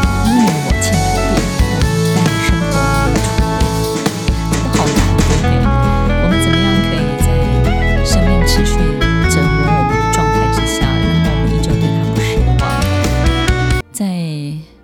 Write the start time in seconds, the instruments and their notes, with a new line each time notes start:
Already playing: tenor saxophone C#4, harmonium F#4 A4 A5
0.02 upright bass F#1, steel-string acoustic guitar F#2 C#3 F#3 A3 C#4 F#4, harmonium B4, kick, open hi-hat, tambourine
0.25 electric slide guitar A5, tambourine
0.36 steel-string acoustic guitar F#3 A3 C#4 F#4, snare
0.46 steel-string acoustic guitar F#2 C#3 F#3 A3 C#4 F#4, electric slide guitar F#5, snare, open hi-hat, tambourine
0.68 upright bass F#1, steel-string acoustic guitar F#3 A3 C#4 F#4, electric slide guitar E5, kick
0.92 electric slide guitar F#5, open hi-hat, tambourine
1.11 steel-string acoustic guitar F#3 A3 C#4 F#4, tambourine
1.18 electric slide guitar E5
1.23 steel-string acoustic guitar F#3 A3 C#4 F#4
1.35 steel-string acoustic guitar F#2 C#3 F#3 A3 C#4 F#4, electric slide guitar C#5, snare, open hi-hat, tambourine
1.58 upright bass G#1, steel-string acoustic guitar F#3 A3 C#4 F#4, electric slide guitar B4, kick, tambourine
1.70 steel-string acoustic guitar F#3 A3 C#4 F#4
1.80 upright bass A1, steel-string acoustic guitar A2 E3 A3 C#4 E4 A4, harmonium E4 A4 C#5, electric slide guitar A4, kick, open hi-hat, tambourine
2.05 tambourine
2.15 steel-string acoustic guitar A3 C#4 E4 A4, snare
2.25 steel-string acoustic guitar A2 E3 A3 C#4 E4 A4, tenor saxophone E4, snare, open hi-hat, tambourine
2.48 upright bass A1, steel-string acoustic guitar A3 C#4 E4 A4, kick
2.61 tenor saxophone D4
2.71 tenor saxophone C#4, open hi-hat, tambourine
2.92 steel-string acoustic guitar A3 C#4 E4 A4, tambourine
3.04 steel-string acoustic guitar A3 C#4 E4 A4, tenor saxophone B3
3.15 steel-string acoustic guitar A2 E3 A3 C#4 E4 A4, tenor saxophone A3, snare, open hi-hat, tambourine
3.37 upright bass A1, tenor saxophone A3, steel-string acoustic guitar A3 C#4, kick, tambourine
3.42 steel-string acoustic guitar E4 A4
3.52 steel-string acoustic guitar A3 C#4 E4 A4
3.60 upright bass A1, steel-string acoustic guitar A2 E3 A3 C#4 E4 A4, kick, open hi-hat, tambourine
3.84 tambourine
3.94 steel-string acoustic guitar A3 C#4 E4 A4, snare
4.06 steel-string acoustic guitar A2 E3 A3 C#4 E4 A4, snare, open hi-hat, tambourine
4.28 upright bass A1, steel-string acoustic guitar A3 C#4 E4, kick, tambourine
4.32 steel-string acoustic guitar A4
4.51 snare, tambourine
4.73 steel-string acoustic guitar A3 C#4 E4 A4, snare, tambourine
4.83 steel-string acoustic guitar A3 C#4 E4 A4, snare
4.94 upright bass F#1, steel-string acoustic guitar A2 E3 A3 C#4 E4 A4, snare, tambourine
5.18 upright bass E1, steel-string acoustic guitar A3 C#4 E4 A4, snare, tambourine
5.28 steel-string acoustic guitar A3 C#4 E4 A4, snare
5.36 steel-string acoustic guitar E3 G#3 B3 E4 G#4
5.41 upright bass E1, tenor saxophone B3
5.60 upright bass B1, steel-string acoustic guitar G#3 B3 E4 G#4
5.65 tenor saxophone C#4
5.71 steel-string acoustic guitar B3 E4 G#4
5.83 upright bass E1, steel-string acoustic guitar E3 G#3 B3 E4 G#4
6.05 steel-string acoustic guitar G#3 B3 E4 G#4
6.09 tenor saxophone D4
6.18 steel-string acoustic guitar B3 E4 G#4
6.29 upright bass E1, steel-string acoustic guitar G#3 B3 E4 G#4, tenor saxophone E4
6.39 steel-string acoustic guitar B3 E4 G#4
6.53 tenor saxophone E4
6.62 steel-string acoustic guitar B3 E4 G#4
6.74 steel-string acoustic guitar E3 G#3 B3 E4 G#4
6.97 steel-string acoustic guitar G#3 B3 E4, tenor saxophone B3
7.01 steel-string acoustic guitar G#4
7.08 steel-string acoustic guitar B3 E4 G#4
7.18 upright bass E1, steel-string acoustic guitar E3 G#3 B3 E4 G#4
7.41 upright bass B1, steel-string acoustic guitar G#3 B3 E4 G#4
7.53 steel-string acoustic guitar B3 E4 G#4
7.64 upright bass E1, steel-string acoustic guitar E3 G#3 B3 E4 G#4, electric slide guitar F#5
7.82 electric slide guitar E5
7.87 steel-string acoustic guitar G#3 B3 E4 G#4
7.97 steel-string acoustic guitar B3 E4 G#4, electric slide guitar C#5
8.10 upright bass E1, steel-string acoustic guitar G#3 B3 E4 G#4, electric slide guitar E5
8.21 steel-string acoustic guitar B3 E4 G#4
8.26 electric slide guitar C#5
8.42 steel-string acoustic guitar G#4, electric slide guitar B4
8.46 steel-string acoustic guitar B3 E4
8.56 steel-string acoustic guitar E3 G#3 B3 E4 G#4, electric slide guitar G#4
8.77 steel-string acoustic guitar G#3 B3 E4 G#4
9.01 upright bass A1, steel-string acoustic guitar A2 E3 A3 C#4 E4 A4, tenor saxophone E4
9.22 upright bass E2, steel-string acoustic guitar A3 C#4 E4 A4, tenor saxophone F#4
9.31 steel-string acoustic guitar A3 C#4 E4 A4
9.42 upright bass A1, steel-string acoustic guitar A2 E3 A3 C#4 E4 A4
9.63 steel-string acoustic guitar A3 C#4 E4
9.67 tenor saxophone G#4, steel-string acoustic guitar A4
9.78 steel-string acoustic guitar A3 C#4 E4 A4
9.89 upright bass A1, steel-string acoustic guitar A3 C#4 E4, tenor saxophone A4
9.93 steel-string acoustic guitar A4
10.01 steel-string acoustic guitar A3 C#4 E4 A4
10.14 tenor saxophone A4
10.22 steel-string acoustic guitar A3 C#4 E4 A4
10.33 steel-string acoustic guitar A2 E3 A3 C#4 E4 A4
10.55 steel-string acoustic guitar A3 C#4 E4 A4, tenor saxophone E4
10.68 steel-string acoustic guitar A3 C#4 E4 A4
10.81 upright bass A1, steel-string acoustic guitar A2 E3 A3 C#4 E4 A4
11.02 upright bass E2, steel-string acoustic guitar A3 C#4 E4 A4
11.13 steel-string acoustic guitar A3 C#4 E4 A4
11.24 upright bass A1, steel-string acoustic guitar A2 E3 A3 C#4 E4 A4
11.47 steel-string acoustic guitar A3 C#4 E4 A4
11.58 steel-string acoustic guitar A3 C#4 E4 A4
11.70 upright bass A1, steel-string acoustic guitar A3 C#4 E4 A4
11.82 steel-string acoustic guitar A3 C#4 E4 A4
12.03 steel-string acoustic guitar A3 C#4 E4 A4
12.15 steel-string acoustic guitar A2 E3 A3 C#4 E4 A4
12.36 upright bass B1, steel-string acoustic guitar F#3 B3 D4 F#4
12.47 steel-string acoustic guitar D4 F#4
12.51 steel-string acoustic guitar B3
12.59 steel-string acoustic guitar B2 F#3 B3 D4 F#4, tenor saxophone C#4, harmonium F#4 B4 D5 B5, kick, ride
12.70 tambourine
12.81 upright bass F#2, steel-string acoustic guitar F#3 B3 D4 F#4, tenor saxophone D4, ride, tambourine
12.91 steel-string acoustic guitar B3 D4 F#4, tambourine
13.02 upright bass B1, steel-string acoustic guitar B2 F#3 B3 D4 F#4, snare, ride, tambourine
13.16 tambourine
13.24 steel-string acoustic guitar F#3 B3, tenor saxophone E4, kick, ride, tambourine
13.28 steel-string acoustic guitar D4 F#4
13.37 steel-string acoustic guitar B3 D4 F#4, tambourine
13.47 upright bass B1, steel-string acoustic guitar F#3 B3 D4 F#4, tenor saxophone F#4, kick, ride, tambourine
13.58 steel-string acoustic guitar B3 D4 F#4
13.70 tenor saxophone F#4, kick, ride, tambourine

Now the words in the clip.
虐我千百遍，我待生活如初恋。这个好难，对不对？我们怎么样可以在生命持续折磨我们的状态之下，然后我们依旧对他不失望？在